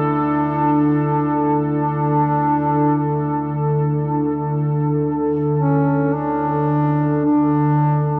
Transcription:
0.00 8.19 D3 medium
0.00 1.73 D4 loud
0.00 8.19 E4 medium
0.00 8.19 A4 medium
1.81 3.37 D4 medium
5.59 6.15 C#4 medium
6.14 7.21 D4 loud
7.25 8.19 D4 loud

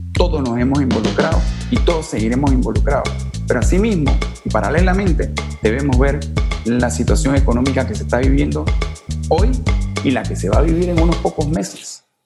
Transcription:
0.00 0.13 F2 medium
0.16 0.28 G2 medium
0.16 kick medium
0.16 closed hi-hat medium
0.30 0.42 F2 medium
0.46 closed hi-hat medium
0.59 0.71 D#2 medium
0.74 0.97 F2 medium
0.74 closed hi-hat medium
0.91 snare medium
1.02 1.14 A1 medium
1.02 snare medium
1.02 closed hi-hat soft
1.20 snare medium
1.32 2.00 A#1 loud
1.32 kick loud
1.32 closed hi-hat medium
1.32 crash loud
1.32 shaker medium
1.47 shaker soft
1.61 closed hi-hat soft
1.61 shaker soft
1.75 kick loud
1.75 cross-stick medium
1.75 shaker medium
1.90 cross-stick medium
1.90 closed hi-hat medium
1.90 shaker medium
2.04 shaker medium
2.18 2.41 A#1 loud
2.18 closed hi-hat medium
2.18 shaker medium
2.32 shaker medium
2.47 2.70 A#2 medium
2.47 kick medium
2.47 closed hi-hat medium
2.47 shaker medium
2.62 shaker medium
2.76 2.99 A#1 medium
2.76 kick medium
2.76 closed hi-hat medium
2.76 shaker medium
2.90 shaker soft
3.05 3.28 C2 medium
3.05 cross-stick loud
3.05 closed hi-hat medium
3.05 shaker medium
3.19 shaker soft
3.34 3.57 A1 medium
3.34 closed hi-hat soft
3.34 shaker soft
3.48 shaker medium
3.62 4.31 A#1 loud
3.62 kick loud
3.62 closed hi-hat medium
3.62 shaker medium
3.77 shaker soft
3.92 closed hi-hat soft
3.92 shaker soft
4.06 kick medium
4.06 cross-stick medium
4.06 shaker medium
4.22 cross-stick medium
4.22 closed hi-hat medium
4.22 shaker medium
4.35 shaker medium
4.48 4.71 A#1 loud
4.48 closed hi-hat medium
4.48 shaker soft
4.64 shaker medium
4.78 5.01 A#1 medium
4.78 kick medium
4.78 closed hi-hat medium
4.78 shaker medium
4.94 shaker medium
5.06 5.52 D2 medium
5.06 kick medium
5.06 closed hi-hat medium
5.06 shaker medium
5.22 shaker medium
5.37 cross-stick medium
5.37 closed hi-hat medium
5.37 shaker medium
5.50 shaker soft
5.63 5.86 D2 medium
5.63 closed hi-hat soft
5.63 shaker soft
5.79 shaker medium
5.92 6.61 D#2 loud
5.92 kick loud
5.92 closed hi-hat medium
5.92 shaker medium
6.08 shaker medium
6.22 closed hi-hat medium
6.22 shaker soft
6.37 kick medium
6.37 cross-stick medium
6.37 shaker medium
6.51 cross-stick medium
6.51 closed hi-hat medium
6.51 shaker medium
6.66 shaker medium
6.79 7.02 D#2 loud
6.79 closed hi-hat soft
6.79 shaker medium
6.93 shaker medium
7.08 7.31 D#3 loud
7.08 kick medium
7.08 closed hi-hat medium
7.08 shaker medium
7.23 shaker medium
7.36 7.59 D#2 loud
7.36 kick medium
7.36 closed hi-hat medium
7.36 shaker medium
7.51 shaker soft
7.65 7.88 F2 medium
7.65 cross-stick medium
7.65 closed hi-hat medium
7.65 shaker medium
7.80 shaker medium
7.94 8.17 D2 medium
7.94 closed hi-hat soft
7.94 shaker soft
8.09 shaker medium
8.23 8.91 D#2 loud
8.23 kick loud
8.23 closed hi-hat medium
8.23 shaker medium
8.38 shaker soft
8.52 closed hi-hat soft
8.52 shaker soft
8.67 kick loud
8.67 cross-stick medium
8.67 shaker soft
8.81 cross-stick medium
8.81 closed hi-hat medium
8.81 shaker medium
8.95 shaker medium
9.09 9.32 D#2 loud
9.09 closed hi-hat soft
9.09 shaker medium
9.23 shaker medium
9.38 9.61 D#2 medium
9.38 kick loud
9.38 closed hi-hat medium
9.38 shaker medium
9.53 shaker medium
9.67 10.13 G2 loud
9.67 kick medium
9.67 cross-stick medium
9.67 closed hi-hat medium
9.67 shaker medium
9.81 shaker medium
9.96 cross-stick medium
9.96 closed hi-hat medium
9.96 shaker medium
10.10 shaker soft
10.24 10.47 A1 medium
10.24 closed hi-hat soft
10.24 shaker soft
10.39 shaker medium
10.53 11.22 A#1 loud
10.53 kick loud
10.53 closed hi-hat medium
10.53 shaker medium
10.68 shaker soft
10.82 closed hi-hat soft
10.82 shaker soft
10.97 kick medium
10.97 cross-stick medium
10.97 shaker medium
11.12 cross-stick medium
11.12 closed hi-hat medium
11.12 shaker medium
11.26 shaker medium
11.39 11.57 A#1 loud
11.39 closed hi-hat medium
11.39 shaker medium
11.54 shaker soft

